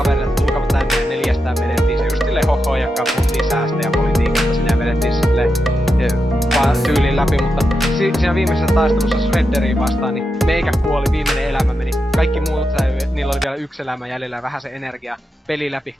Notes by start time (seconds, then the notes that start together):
Already playing: F#3 D#4
0.05 D#1 A#3 G#4 A#4, kick, closed hi-hat
0.26 D#1 F#4
0.37 D#1, kick, closed hi-hat
0.48 D#1 G#4, cross-stick
0.70 D#1, kick, closed hi-hat
0.81 cross-stick
0.91 A#4, clap, closed hi-hat
1.24 D#2, kick, closed hi-hat
1.56 G#4, closed hi-hat
1.78 G#1 G#3 B3 A#4, kick, closed hi-hat
1.99 B4
2.10 closed hi-hat
2.21 D#5, cross-stick
2.42 B1, kick, closed hi-hat
2.64 closed hi-hat
2.85 F5
2.96 closed hi-hat
3.07 A#4, clap
3.18 G#1, kick, closed hi-hat
3.23 closed hi-hat
3.29 closed hi-hat
3.34 closed hi-hat
3.39 cross-stick
3.50 D#3 F#3 A#3 G#4, closed hi-hat
3.72 F#3 F#4
3.83 closed hi-hat
3.94 F#1 D#3 G#4, cross-stick
4.15 D#1 A#3, kick, closed hi-hat
4.26 cross-stick
4.36 F1 D#3 A#4, clap, closed hi-hat
4.53 D#1
4.58 D#4
4.69 A#1, kick, closed hi-hat
4.80 D#3
5.01 G#4 D#5, closed hi-hat
5.23 B1 B2 A#4, kick, closed hi-hat
5.45 D#3 B4
5.55 closed hi-hat
5.66 B2 D#5, cross-stick
5.88 B1 F#3, kick, closed hi-hat
6.09 B2, closed hi-hat
6.31 A#3 F5
6.42 closed hi-hat
6.52 B2 F#5, clap
6.63 B2, kick, closed hi-hat
6.74 B3, open hi-hat
6.85 A#1, cross-stick
6.96 D#1 D#3 A#3 D#4 G#4 A#4, kick, closed hi-hat
7.17 D#1 F#3 F#4
7.28 D#1, kick, closed hi-hat
7.39 D#1 D#3 G#4, cross-stick
7.60 D#1 A#3, kick, closed hi-hat
7.71 cross-stick
7.82 D#3 A#4, clap, closed hi-hat
8.04 D#4
8.14 D#2, kick, closed hi-hat
8.25 D#3
8.47 G#4 D#5, closed hi-hat
8.68 G#1 B2 G#3 A#4, kick, closed hi-hat
8.90 A#3 B4
9.01 closed hi-hat
9.11 G#3 D#5, cross-stick
9.33 B1 B3, kick, closed hi-hat
9.55 G#3, closed hi-hat
9.76 D#4 F5
9.87 closed hi-hat
9.98 G#3 A#4
10.19 G#4
10.41 D#1 G#4, kick, closed hi-hat
10.62 D#2 F#4
10.73 D#1, kick, closed hi-hat
10.84 F#1 G#4
11.06 D#1, kick, closed hi-hat
11.27 F1 A#4, clap, closed hi-hat
11.43 D#1
11.60 A#1, kick, closed hi-hat
11.92 G#4, closed hi-hat
12.14 B1 A#4, kick, closed hi-hat
12.35 B4
12.46 closed hi-hat
12.57 D#5
12.78 B1, kick, closed hi-hat
13.00 closed hi-hat
13.22 F5
13.33 closed hi-hat